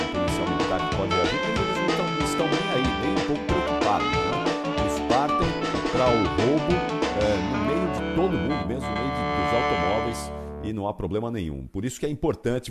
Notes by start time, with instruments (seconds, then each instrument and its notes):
Already playing: clean electric guitar D3 B3, steel-string acoustic guitar A3 D4 F#4, tenor saxophone E4
0.00 steel-string acoustic guitar A4
0.14 analog synth bass D2, clean electric guitar D3 B3, tenor saxophone D4, steel-string acoustic guitar D4 F#4 A4, upright piano D5 F#5 A5, ride
0.27 analog synth bass A1, steel-string acoustic guitar D3 A3 D4 F#4 A4, clean electric guitar D3 A3, tenor saxophone E4, upright piano D5 F#5 A5, kick, ride
0.46 clean electric guitar D3 A3, steel-string acoustic guitar D4 F#4 A4, tenor saxophone F#4, upright piano D5 F#5 A5, ride
0.59 clean electric guitar D3 A3, steel-string acoustic guitar A3 D4 F#4 A4, upright piano D5 F#5 B5, kick, snare, ride
0.78 analog synth bass A1, clean electric guitar D3 A3, steel-string acoustic guitar D4 F#4 A4, tenor saxophone F#4, upright piano D5 F#5 A5, ride
0.92 analog synth bass A1, steel-string acoustic guitar A2 E3 A3 C#4 E4 A4, clean electric guitar A2 E3, upright piano C#5 E5 A5, kick, ride
1.10 clean electric guitar A2 E3, steel-string acoustic guitar A3 C#4 E4 A4, tenor saxophone A4, upright piano C#5 E5 F#5, ride
1.23 clean electric guitar A2 F#3, steel-string acoustic guitar A3 C#4 E4 A4, tenor saxophone C5, upright piano C#5 E5 A5, snare, ride
1.42 analog synth bass A1, clean electric guitar A2 F#3, steel-string acoustic guitar A3 C#4 E4 A4, upright piano C#5 E5 A5, snare, ride
1.56 analog synth bass B1, steel-string acoustic guitar A2 E3 A3 C#4 E4 A4, clean electric guitar A2 E3, tenor saxophone A4, upright piano C#5 E5 A5, kick, ride
1.74 analog synth bass B1, clean electric guitar A2 E3, steel-string acoustic guitar A3 C#4 E4 A4, tenor saxophone C5, upright piano C#5 E5 A5, ride
1.87 analog synth bass A1, clean electric guitar A2 E3, steel-string acoustic guitar A3 E4, tenor saxophone A4, upright piano C#5 E5 G5, snare, ride
2.06 analog synth bass A1, clean electric guitar A2 E3, steel-string acoustic guitar A3 C#4 E4 A4, upright piano C#5 E5 A5, ride
2.20 analog synth bass G1, clean electric guitar G2 D3, steel-string acoustic guitar G3 D4 G4 B4, upright piano D5 G5 B5, kick, ride
2.38 clean electric guitar G2 D3, steel-string acoustic guitar D4 G4 B4, tenor saxophone G4, upright piano D5 G5 B5, ride
2.52 clean electric guitar G2 E3, steel-string acoustic guitar G3 D4 G4 B4, upright piano D5 B5, snare, ride
2.70 analog synth bass G1, clean electric guitar G2 E3, steel-string acoustic guitar D4 G4 B4, upright piano D5 G5 C#6, ride
2.83 analog synth bass D2, clean electric guitar G2 D3, steel-string acoustic guitar G3 D4 G4 B4, upright piano D5 G5 B5, kick, ride
3.02 clean electric guitar G2 D3, steel-string acoustic guitar D4 G4 B4, upright piano D5 G5 B5, ride
3.15 clean electric guitar G2 D3, steel-string acoustic guitar G3 D4 G4 B4, upright piano D5 G5 B5, snare, ride
3.34 analog synth bass D2, clean electric guitar G2 D3, steel-string acoustic guitar D4 G4 B4, upright piano D5 G5 B5, ride
3.48 analog synth bass D2, steel-string acoustic guitar D3 A3 D4 F#4 A4, clean electric guitar D3 A3, tenor saxophone C4, upright piano D5 F#5 A5, kick, ride
3.67 clean electric guitar D3 A3, tenor saxophone D4, steel-string acoustic guitar D4 F#4 A4, upright piano D5 F#5 A5, ride
3.80 clean electric guitar D3 B3, steel-string acoustic guitar A3 D4 F#4 A4, tenor saxophone F4, upright piano D5 A5, snare, ride
3.99 analog synth bass D2, clean electric guitar D3 B3, steel-string acoustic guitar D4 F#4 A4, tenor saxophone A4, upright piano D5 A5, snare, ride
4.12 analog synth bass A1, clean electric guitar D3 A3, steel-string acoustic guitar D3 A3 D4 F#4 A4, upright piano D5 F#5 A5, kick, ride
4.31 clean electric guitar D3 A3, tenor saxophone F4, steel-string acoustic guitar F#4 A4, upright piano D5 F#5 A5, ride
4.35 steel-string acoustic guitar D4
4.44 clean electric guitar D3 A3, steel-string acoustic guitar A3 D4 F#4, tenor saxophone D4, upright piano D5 F#5 A5, snare, ride
4.48 steel-string acoustic guitar A4
4.63 analog synth bass A1, clean electric guitar D3 A3, tenor saxophone D4, steel-string acoustic guitar D4 F#4 A4, upright piano D5 F#5 B5, ride
4.76 analog synth bass D2, clean electric guitar D3 A3, steel-string acoustic guitar D3 A3 D4 F#4 A4, upright piano D5 F#5 A5, kick, ride
4.95 clean electric guitar D3 A3, steel-string acoustic guitar D4 F#4 A4, upright piano D5 F#5 A5, ride
5.09 clean electric guitar D3 B3, steel-string acoustic guitar A3 D4 F#4 A4, upright piano D5 A5, snare, ride
5.28 analog synth bass D2, clean electric guitar D3 B3, steel-string acoustic guitar D4 F#4 A4, upright piano D5 F#5 A5, tenor saxophone D5, ride
5.41 analog synth bass A1, steel-string acoustic guitar D3 A3 D4 F#4 A4, clean electric guitar D3 A3, tenor saxophone B4, upright piano D5 A5, kick, snare
5.60 clean electric guitar D3 A3, steel-string acoustic guitar D4 F#4 A4, tenor saxophone A4, upright piano D5 F#5 A5, snare
5.73 clean electric guitar D3 A3, steel-string acoustic guitar A3 D4 F#4 A4, tenor saxophone F#4, upright piano D5 F#5 B5, kick, snare
5.85 snare
5.92 analog synth bass A1, clean electric guitar D3 A3, steel-string acoustic guitar D4 F#4 A4, tenor saxophone A4, upright piano D5 F#5 A5, snare
6.06 analog synth bass F#1, steel-string acoustic guitar D3 A3 D4 F#4 A4, clean electric guitar D3 A3, tenor saxophone A4, upright piano D5 F#5 A5, kick, snare, ride
6.25 analog synth bass F#1, clean electric guitar D3 A3, steel-string acoustic guitar D4 F#4 A4, tenor saxophone F#4, upright piano D5 F#5 A5, kick, ride
6.38 analog synth bass G1, steel-string acoustic guitar D3 A3 D4 F#4 A4, clean electric guitar D3 B3, tenor saxophone E4, upright piano D5 F#5 B5, snare, ride
6.56 analog synth bass G1, clean electric guitar D3 B3, tenor saxophone D4, steel-string acoustic guitar D4 F#4 A4, upright piano D5 F#5 B5, snare, ride
6.70 analog synth bass A1, clean electric guitar D3 A3, steel-string acoustic guitar A3 D4 F#4 A4, tenor saxophone B3, upright piano D5 A5, kick, ride
6.88 analog synth bass A1, clean electric guitar D3 A3, tenor saxophone A3, steel-string acoustic guitar D4 F#4 A4, upright piano D5 F#5 A5, ride
7.01 analog synth bass C#2, steel-string acoustic guitar D3 A3 D4 F#4 A4, clean electric guitar D3 B3, tenor saxophone F#3, upright piano D5 F#5 A5, snare, ride
7.18 analog synth bass D2, steel-string acoustic guitar D3, clean electric guitar D3, upright piano D5 F#5, kick, crash
7.22 clean electric guitar F#3 A3 D4, steel-string acoustic guitar A3 D4, upright piano A5
7.28 steel-string acoustic guitar F#4 A4
7.53 tenor saxophone A3
7.86 tenor saxophone F#3
7.99 tenor saxophone E3
8.17 tenor saxophone F#3
8.30 tenor saxophone E3
8.49 tenor saxophone D3
8.81 tenor saxophone D3
8.95 tenor saxophone D3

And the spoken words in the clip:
um policial militar que pode reagir, mas eles não estão, não estão nem aí, nem um pouco preocupados. Né? Eles partem para o roubo é, no meio de todo mundo, mesmo no meio de, dos automóveis, e não há problema nenhum. Por isso que é importante